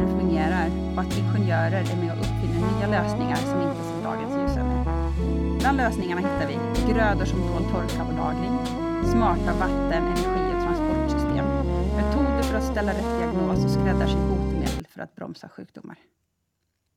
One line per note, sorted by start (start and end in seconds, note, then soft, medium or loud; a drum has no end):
0.00 1.08 D2 medium
0.00 1.50 F#3 medium
0.00 4.47 F#3 medium
0.00 4.48 G#3 soft
0.00 4.48 A3 soft
0.00 4.48 C#4 soft
0.00 4.48 E4 medium
0.00 4.44 G#4 medium
0.00 4.44 E5 medium
0.00 4.43 F#5 medium
0.00 2.21 C#6 medium
0.00 brush sweep soft
1.10 2.20 A2 medium
1.10 brush sweep soft
1.10 snare soft
1.10 hi-hat pedal soft
1.85 snare soft
2.22 4.44 A1 medium
2.22 4.46 D6 medium
2.22 brush sweep soft
2.22 snare soft
2.61 2.86 A3 medium
2.85 3.17 G#3 medium
3.16 3.46 B3 medium
3.35 brush sweep soft
3.35 snare soft
3.35 hi-hat pedal soft
3.44 3.75 C#4 medium
3.73 4.02 E3 medium
4.00 4.31 A3 medium
4.30 4.57 C#4 medium
4.47 5.94 C#2 medium
4.47 8.98 B4 medium
4.47 13.50 E5 medium
4.47 6.73 A5 medium
4.47 11.25 C#6 medium
4.47 brush sweep soft
4.56 4.85 B3 medium
4.86 5.08 E3 medium
5.17 9.00 F3 medium
5.17 9.01 A4 medium
5.23 6.73 B3 soft
5.23 6.75 C#4 soft
5.28 6.76 E4 medium
5.60 brush sweep soft
5.60 snare soft
5.60 hi-hat pedal soft
5.98 6.34 F2 medium
6.23 6.53 C#4 medium
6.36 6.72 G#2 medium
6.52 6.81 A#3 medium
6.74 8.99 A1 medium
6.74 9.02 B3 soft
6.74 9.03 C#4 soft
6.74 9.04 E4 soft
6.74 9.00 B5 medium
6.74 brush sweep soft
6.74 snare soft
6.80 7.09 B3 medium
7.08 7.37 D3 medium
7.36 7.65 F3 medium
7.64 7.94 A3 medium
7.88 8.80 B3 medium
7.88 brush sweep soft
7.88 snare soft
7.88 hi-hat pedal soft
8.65 snare soft
8.78 9.07 E4 medium
9.01 10.87 F#1 medium
9.01 13.54 F#3 medium
9.01 13.54 G#3 soft
9.01 10.89 A#3 medium
9.01 13.55 C#4 soft
9.01 9.38 F4 medium
9.01 14.80 A#4 medium
9.01 13.50 F5 medium
9.01 brush sweep soft
9.06 10.92 F4 medium
9.36 9.65 G#3 medium
9.63 9.93 C#4 medium
9.92 10.24 F4 medium
10.16 brush sweep soft
10.16 snare soft
10.16 hi-hat pedal medium
10.23 10.52 F#4 medium
10.51 10.79 F4 medium
10.77 11.08 D#4 medium
10.90 11.26 C#2 medium
10.90 13.53 A#3 soft
10.90 13.54 C4 soft
10.90 13.55 F4 soft
11.07 11.37 D4 medium
11.27 13.50 C#2 medium
11.27 14.80 C6 medium
11.27 brush sweep soft
11.36 11.64 C#4 medium
11.63 11.89 F3 medium
11.88 12.18 G#3 medium
12.17 12.46 C#4 medium
12.42 12.76 C4 medium
12.42 brush sweep soft
12.42 snare soft
12.42 hi-hat pedal soft
12.75 13.02 G#3 medium
13.00 13.34 A#3 loud
13.32 13.60 F#3 medium
13.52 14.80 C2 medium
13.52 14.80 D#3 medium
13.52 14.80 A#3 soft
13.52 14.80 C4 medium
13.52 14.80 C5 medium
13.52 14.80 G5 medium
13.52 brush sweep soft
13.56 14.68 G3 medium
13.56 14.80 D4 soft
13.56 14.80 G4 medium
14.66 brush sweep soft
14.66 snare soft
14.66 hi-hat pedal soft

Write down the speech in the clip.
det fungerar och att ingenjörer är med och uppfinner nya lösningar som inte sett dagens ljus ännu. Bland lösningarna hittar vi grödor som tål torka och lagring, smarta vatten, energi och transportsystem, metoder för att ställa rätt diagnos och skräddarsy botemedel för att bromsa sjukdomar.